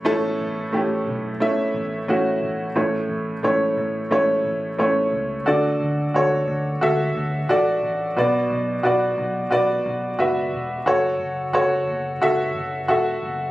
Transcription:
X:1
M:4/4
L:1/16
Q:1/4=89
K:D
V:1 name="Upright piano"
[A,CEA]4 [A,CEG]4 [A,CEe]4 [A,CEF]4 | [A,CEc]4 [A,CEc]4 [A,CEc]4 [A,CEc]4 | [FAd]4 [FAc]4 [FAe]4 [FAd]4 | [FBd]4 [FBd]4 [FBd]4 [FBe]4 |
[FAc]4 [FAc]4 [FAe]4 [FAe]4 |]
V:2 name="Upright piano" clef=bass
A,,6 z8 z2 | A,,6 z8 z2 | D,6 z8 z2 | B,,6 z8 z2 |
z16 |]
V:3 name="Picked electric bass" clef=bass
A,,,2 A,,,2 A,,,2 B,,,3 z A,,,2 A,,,2 A,,,2 | A,,,2 A,,,2 A,,,2 A,,,2 A,,,2 A,,,2 A,,,2 C,,2 | D,,2 D,,2 D,,2 D,,2 D,,2 D,,2 A,,,2 A,,,2 | B,,,2 B,,,2 B,,,2 B,,,2 B,,,2 B,,,2 F,,,2 E,,,2 |
F,,,2 F,,,2 F,,,2 F,,,2 F,,,2 F,,,2 E,,,2 F,,,2 |]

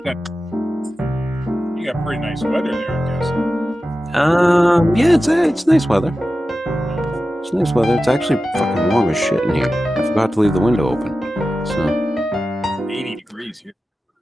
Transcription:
X:1
M:4/4
L:1/16
Q:"Swing" 1/4=127
K:Cm
V:1 name="Grand piano"
z16 | z4 B2 c4 B6 | z16 | z4 B2 c4 B6 |
z2 g =e f _e f ^f g B ^d g =f d _d =B | B d c e d2 z8 c2 | B2 c2 d2 e2 f2 b2 z4 |]
V:2 name="Grand piano"
F,,4 [G,=A,EF]2 z2 C,,4 [G,A,EF]2 z2 | [B,,,D,]4 [=A,B,CD]2 z2 F,,,4 [A,B,CD]2 z2 | D,,4 [^F,CD=E]2 z2 [=A,,,=A,,]4 [F,CDE]2 z2 | _D,,4 [C_DF]2 z2 [A,,,C,]4 [CDF]2 z2 |
[D,,D,]4 [CDF]2 z2 [G,,=B,]4 [G,B,^DF]2 z2 | C,,4 [B,CDE]2 z2 G,,,4 [B,CDE]2 z2 | [G,,,G,,]4 [B,CDE]2 z2 G,,4 [G,=B,^DF]2 z2 |]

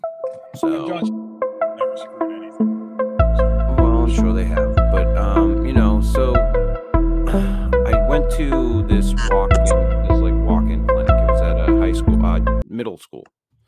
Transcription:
X:1
M:4/4
L:1/16
Q:1/4=152
K:Ador
V:1 name="Synth pluck"
e2 c4 E4 A,4 c2 | e2 c4 E4 A,4 c2 | e2 c4 E4 A,4 c2 | e2 c4 E4 A,4 c2 |
e2 B4 E4 G,4 B2 | e2 B4 E4 G,4 B2 | e2 c4 E4 A,4 c2 | e2 c4 E4 A,4 c2 |]
V:2 name="808-style bass" clef=bass
z16 | z16 | A,,,6 A,,,8- A,,,2 | A,,,8- A,,,2 A,,,6 |
E,,,2 D,,,2 z2 E,,,6- E,,, B,,,3 | E,,,8 G,, E,,, E,,,6 | A,,,6 A,,,8- A,,,2 | A,,,8- A,,,2 A,,,6 |]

